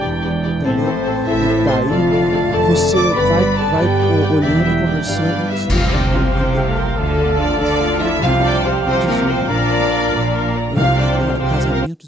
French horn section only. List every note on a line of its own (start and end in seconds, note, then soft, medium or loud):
0.00 0.24 G4 medium
0.63 1.23 C4 loud
1.26 1.68 E4 medium
1.69 1.78 C5 loud
1.92 2.52 F4 loud
2.53 2.94 A4 loud
2.95 3.16 D5 loud
3.15 3.57 B4 loud
3.57 3.78 A4 loud
3.79 4.42 G4 loud
4.43 4.64 D4 medium
4.64 4.85 E4 medium
4.87 5.06 D4 medium
5.07 5.72 B3 medium
5.07 5.47 D4 medium
5.50 5.71 E4 medium
5.71 5.81 F4 medium
5.93 6.02 D4 medium
6.12 6.33 C4 medium
6.34 6.48 C4 medium
6.66 6.76 A3 medium
6.76 6.97 A#3 medium
6.97 7.39 A3 medium
7.39 7.58 D4 medium
7.60 8.01 D4 loud
8.00 8.22 E4 loud
8.21 8.43 F4 loud
8.40 8.63 D4 loud
8.64 8.84 C4 loud
8.85 8.95 C4 loud
9.06 9.27 A#3 loud
9.28 9.50 C4 loud
9.49 10.54 D4 loud
10.78 10.97 F4 loud
10.97 11.18 D4 medium
11.19 11.37 C4 medium
11.38 11.70 C4 medium
11.70 11.75 A#3 medium
11.82 11.87 C4 medium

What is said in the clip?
E entendeu? E daí você vai, vai olhando, conversando e descobrindo na vida lá atrás, cara. Né? Desonra pai e mãe. Cara, casamento